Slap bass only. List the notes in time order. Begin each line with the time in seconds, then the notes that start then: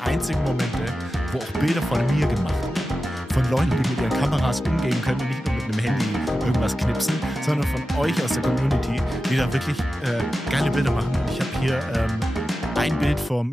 0.06 F1
0.33 F1
0.73 F1
0.87 F2
1.14 F2
1.55 D#2
1.82 A#1
1.95 A#1
2.09 C2
2.22 F1
2.49 F1
2.90 F1
3.04 F2
3.31 F2
3.71 D#2
3.98 A#1
4.12 C2
4.25 G1
4.39 C2
4.65 C2
5.06 C2
5.20 C3
5.47 C3
5.88 G2
6.14 D#2
6.28 F1
6.41 G1
6.55 C2
6.81 C2
7.23 C2
7.36 C3
7.63 C3
8.03 G2
8.30 D#2
8.44 A#1
8.57 C2
8.71 F1
8.98 F1
9.39 F1
9.52 F2
9.79 F2
10.20 D#2
10.47 A#1
10.60 A#1
10.74 C2
10.87 F1
11.14 F1
11.55 F1
11.68 F2
11.95 F2
12.36 D#2
12.63 A#1
12.76 G1
12.90 D2
13.03 G1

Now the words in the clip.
einzigen Momente, wo auch Bilder von mir gemacht werden. Von Leuten, die mhm. mit ihren Kameras umgehen können und nicht nur mit einem Handy irgendwas knipsen, sondern von euch aus der Community, die da wirklich äh, geile Bilder machen. Und ich habe hier ähm, ein Bild vom,